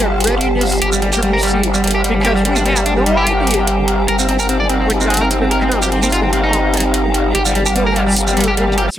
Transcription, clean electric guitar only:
0.82 G4
0.93 G3
1.02 G3
1.13 G4
1.23 G3
1.33 A#4
1.43 G3
1.54 G3
1.74 G3
1.84 G3
1.95 G4
2.04 G3
2.15 G3
2.25 G4
2.36 G3
2.45 G3
2.56 D4
2.66 G3
2.76 G3
2.86 D4
2.97 G3
3.06 G3
3.17 G4
4.08 A#4
4.19 C4
4.29 C4
4.40 A#4
4.49 C4
4.60 D5
4.70 C4
4.80 C4
5.01 C4
5.10 C4
5.21 A#4
5.31 C4
5.41 C4
5.51 A#4
5.62 C4
5.72 C4
5.82 G4
5.92 C4
6.03 C4
6.12 F4
6.23 C4
6.33 C4
6.43 D#4
7.35 G4
7.46 G3
7.55 G3
7.66 G4
7.76 G3
7.87 A#4
7.96 G3
8.07 G3
8.27 G3
8.37 G3
8.48 G4
8.57 G3
8.68 G3
8.78 G4

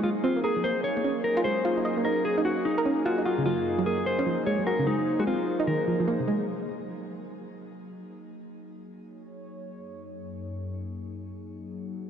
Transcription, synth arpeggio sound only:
0.04 G#3
0.24 C4
0.36 A#3
0.44 A#4
0.56 F3
0.64 A#3
0.97 A#3
1.04 C#4
1.37 F4
1.45 G#3
1.65 F4
1.77 D#4
1.85 D#5
1.97 A#3
2.05 D#4
2.38 D#4
2.45 F#4
2.78 A#4
2.85 C#4
3.06 F4
3.18 D#4
3.26 F#4
3.38 C#3
3.46 F#3
3.78 F#3
3.86 A#3
4.19 C#4
4.26 F3
4.47 G#3
4.59 F#3
4.67 F#4
4.79 C#3
4.87 G#3
5.19 G#3
5.27 C4
5.60 D#4
5.67 D#3
5.88 F3
6.00 F3
6.08 A#3
6.20 C3
6.28 G#3

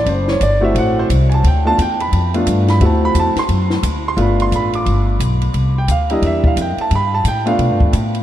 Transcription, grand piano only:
0.09 C5
0.29 C#5
0.43 D5
0.61 A3 C4 E4 F#4 E5
0.78 F#5
0.99 C5
1.34 A5
1.48 G5
1.65 A3 B3 D4 F4 A5
1.82 G5
2.01 B5
2.34 A3 B3 D4 F4
2.70 B5
2.81 A3 C4 E4 F#4
2.85 A5
3.05 B5
3.20 A5
3.39 C6
4.08 C6
4.17 A3 B3 D4 F4
4.22 B5
4.42 C6
4.56 B5
4.75 D6
5.78 G5
5.91 F5
6.10 G3 A#3 D4 E4 D#5
6.26 E5
6.47 F5
6.61 G5
6.81 A5
6.95 B5
7.14 A5
7.28 G5
7.46 A3 B3 D4 F4 F5

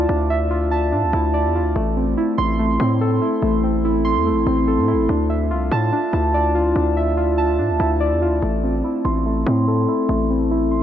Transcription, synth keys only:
Already playing: E4 F4 D5 A5
0.09 D4
0.30 E5
0.51 F4
0.71 A5
0.92 D4
1.14 E4
1.34 D5
1.55 F4
1.75 A3
1.97 C4
2.17 E4
2.38 C6
2.59 A3
2.80 C4
3.01 A4
3.22 E4
3.42 A3
3.64 C4
3.85 E4
4.05 C6
4.26 A3
4.46 C4
4.67 A4
4.88 E4
5.09 D4
5.30 E5
5.51 F4
5.72 A5
5.93 D4
6.13 E4
6.34 D5
6.55 F4
6.75 D4
6.97 E5
7.17 F4
7.38 A5
7.59 D4
7.80 E4
8.00 D5
8.22 F4
8.42 A3
8.63 C4
8.84 E4
9.04 C6
9.26 A3
9.47 C4
9.68 A4
9.88 E4
10.09 A3
10.30 C4
10.51 E4
10.71 C6

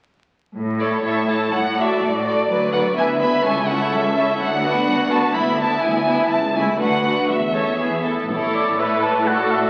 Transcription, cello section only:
0.56 A2
1.04 A2
1.53 A2
2.02 A2
2.50 D2
2.98 D2
3.45 C#2
3.93 C#2
4.41 D2
4.87 D2
5.35 D2
5.83 D2
6.31 C#2
6.80 D2
7.31 E2
7.80 E2
8.30 A2

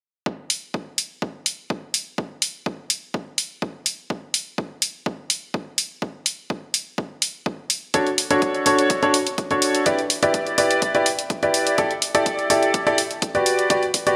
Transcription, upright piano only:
7.94 D4 F#4 A4 C#5
8.31 D4 F#4 A4 C#5
8.66 D4 F#4 A4 C#5
9.03 D4 F#4 A4 C#5
9.51 D4 F#4 A4 C#5
9.86 E4 G4 B4 D5
10.23 E4 G4 B4 D5
10.58 E4 G4 B4 D5
10.95 E4 G4 B4 D5
11.43 E4 G4 B4 D5
11.78 E4 G4 A4 D5
12.15 E4 G4 A4 D5
12.50 E4 G4 A4 D5
12.87 E4 G4 A4 D5
13.35 F#4 G4 B4 D5
13.70 F#4 G4 B4 D5
14.07 F#4 G4 B4 D5

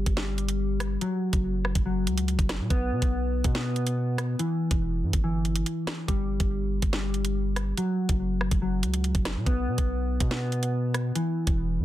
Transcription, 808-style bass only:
0.06 G1
1.33 F#1
1.75 F#1
2.07 C#2
2.39 F#1
2.60 A#2
2.70 B1
2.92 B2
3.02 B1
3.44 B2
4.71 E1
5.03 G2
5.13 G1
6.08 G1
6.40 G1
6.82 G1
8.09 F#1
8.51 F#1
8.83 C#2
9.15 F#1
9.36 A#2
9.46 B1
9.68 B2
9.78 B1
10.21 B2
11.47 E1
11.79 G2

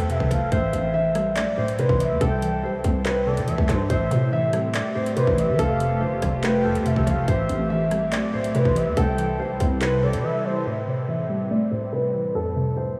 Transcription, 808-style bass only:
0.00 F2
0.20 F1
0.31 F1
0.52 A1
0.73 A1
1.36 B1
1.89 A1
2.10 E2
2.21 C2
2.63 B1
2.74 C2
2.84 C2
3.37 C3
3.48 C2
3.58 C2
3.69 G2
3.90 A1
4.11 A2
5.27 A1
5.48 E3
5.59 F1
6.01 G1
6.12 F1
6.22 F1
6.75 F2
6.96 F1
7.07 F1
7.28 A1
7.49 A1
8.13 B1
8.65 A1
8.86 E2
8.97 C2
9.39 B1
9.50 C2
9.61 C2
10.13 C3

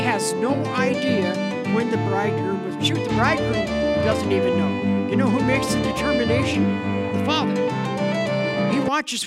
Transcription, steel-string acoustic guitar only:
0.06 D3 A3 C4 F4
0.19 D3 A3 C4 F4
0.35 D3 A3 C4 F4
0.48 D2 A2 D3 A3 C4 F4
0.63 D3 A3 C4 F4
0.76 G2 D3 E3 G3 B3 D4
0.92 E3 G3 B3 D4
1.06 G2 D3 E3 G3 B3 D4
1.21 E3 G3 B3 D4
1.34 E3 G3 B3 D4
1.50 E3 G3 B3 D4
1.64 G2 D3 E3 G3 B3 D4
1.79 E3 G3 B3 D4
1.93 D2 A2 D3 A3 D4 F4
2.09 D3 A3 D4 F4
2.21 D2 A2 D3 A3 D4 F4
2.37 D3 A3 D4 F4
2.50 D3 A3 D4 F4
2.67 D3 A3 D4 F4
2.80 D2 A2 D3 A3 D4 F4
2.95 D3 A3 D4 F4
3.09 D2 A2 D3 A3 D4 F4
3.24 D3 A3 D4 F4
3.37 D2 A2 D3 A3 D4 F4
3.53 D3 A3 D4 F4
3.65 D3 A3 D4 F4
3.81 D3 A3 D4 F4
3.94 D2 A2 D3 A3 D4 F4
4.11 D3 A3 D4 F4
4.24 G3 B3 D4 G4
4.39 B3 D4 G4
4.52 G3 B3 D4 G4
4.68 B3 D4 G4
4.81 G3 B3 D4 G4
4.97 B3 D4 G4
5.11 G3 B3 D4 G4
5.26 B3 D4 G4
5.39 D2 A2 D3 A3 D4 F4
5.55 D3 A3 D4 F4
5.68 D2 A2 D3 A3 D4 F4
5.84 D3 A3 D4 F4
5.96 D3 A3 D4 F4
6.12 D3 A3 D4 F4
6.25 D2 A2 D3 A3 D4 F4
6.41 D3 A3 D4 F4
6.55 G3 A3 B3 D4
6.70 A3 B3 D4
6.83 G3 A3 B3 D4
6.99 A3 B3 D4
7.12 G3 A3 B3 D4
7.28 A3 B3 D4
7.41 G3 A3 B3 D4
7.58 A3 B3 D4
7.71 C3 E3 G3 A3 E4
7.86 G3 A3 E4
7.99 C3 E3 G3 A3 E4
8.15 G3 A3 E4
8.29 E3 G3 A3 E4
8.44 G3 A3 E4
8.56 C3 E3 G3 A3 E4
8.73 G3 A3 E4
8.85 D2 A2 F3 A3

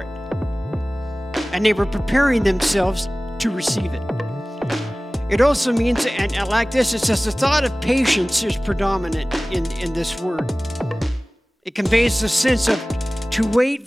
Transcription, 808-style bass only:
Already playing: A1
0.32 E2
0.42 A1
0.63 E3
0.73 C2
1.78 E1
1.99 D1
2.20 G#1
2.41 E1
2.62 D1
2.83 E1
3.67 A2
3.78 D2
3.99 E2
4.09 A2
4.30 D3
4.62 A2
5.14 A1
5.35 A1
5.77 A1
6.19 A1
7.03 E2
7.13 A1
7.34 E3
7.45 C2
8.50 E1
8.71 D1
8.92 G#1
9.13 E1
9.34 D1
9.55 E1
10.39 A2
10.49 D2
10.70 E2
10.80 A2
11.85 A1
12.06 A1
12.48 A1
12.90 A1

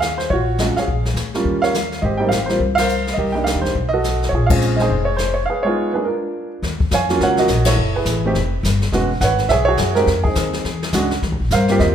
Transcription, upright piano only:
Already playing: G#4 C#5
0.00 F5
0.18 C5
0.30 F4 F#4 C#5
0.60 F#3 G#3 C#4 F4 D#5
0.77 G#4 C#5 F5
1.35 G3 A#3 C#4 F4
1.62 A#4 C#5 F5
2.02 G4 C5 D#5
2.17 G3 A#3 C4 G5
2.22 D#4
2.29 F5
2.46 G3 A#3 C5
2.51 C4 F4
2.75 F5
2.79 A#4 C5
3.14 D#5
3.18 G4 A#4
3.32 G3 A#3 D4 G5
3.36 D#4
3.44 F5
3.61 C5
3.89 D#5
3.93 F#4 A4
4.29 C#5
4.34 F4 G#4
4.46 G#3 C4 F4 F5
4.50 C#4 G#4 C#5
4.76 G#3 C4 C#4 D#4 D#5
4.81 G#4 C5
5.05 C#5
5.17 C5
5.34 C#5
5.46 F5
5.50 G#4 B4
5.63 G#3 B3 D#4 F4 G#4 C#5
5.93 G#3 A#3 D4 G#4 B4
6.04 D4 F4 A#4
6.93 C#5 F5 G#5
7.10 F#3 A#3 C#4 F4
7.23 A#4 C#5 F#5
7.39 F#4 A#4 D#5
7.66 E4 A4 C#5
7.96 E4 G#4 B4
8.25 A3 C4 D#4 G4
8.92 G#3 B3 C#4 F#4
9.21 B4 C#5 F#5
9.49 G#4 C#5 E5
9.65 F#4 G#4 C#5
9.95 G#3 C4 D#4 G4 A#4
10.24 D#4 G#4
10.28 C4
10.93 G#3 C#4 D4 F#4
11.52 A#4 C5 F5
11.70 A#3 C4 F4 G4
11.80 G4 C5 D#5

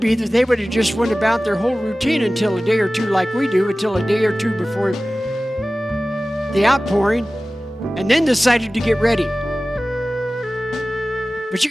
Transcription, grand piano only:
Already playing: C#5
0.66 A#3 C4
0.71 D4 F4
0.77 G4
2.01 C4 D#4 F4
3.94 G3 A3 C4 E4
3.99 G4
6.49 A3 C4
6.54 D4 E4
6.60 F#4
6.86 A4
7.33 B4
7.79 A3 B3 D4
7.83 E4 G4
9.42 D4 E4 F#4 A4

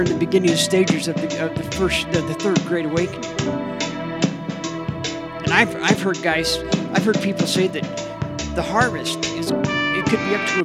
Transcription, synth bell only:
0.47 D5
1.32 D4
2.14 E4
2.98 G4
3.81 D4
4.64 E4
5.48 G4
6.31 B4
7.14 D5
7.98 D4
8.81 E4
9.64 D4
10.06 D4

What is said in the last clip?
in the beginning stages of the, of the first, the third Great Awakening. And I've, I've heard guys, I've heard people say that the harvest is it could be up to a